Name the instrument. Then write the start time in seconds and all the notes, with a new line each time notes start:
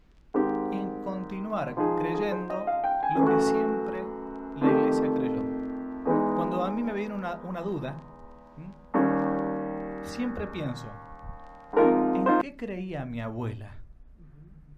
grand piano
0.34 G#2 D#3 C4 G4
1.77 F3 D#4 G#4
2.14 G#4
2.32 C5
2.50 D#5
2.67 F5
2.84 G5
3.03 G#5
3.15 F#2 E3
3.23 A3 F#4
4.61 F2 D#3 A3
4.67 G4
6.05 E2 E3 G#3
6.10 D#4
8.94 D#2 D#3 G3 C#4
11.73 G#2 F3 A#4
11.78 A#3 D#4 F4
11.84 C3
12.26 D#4 F4 C5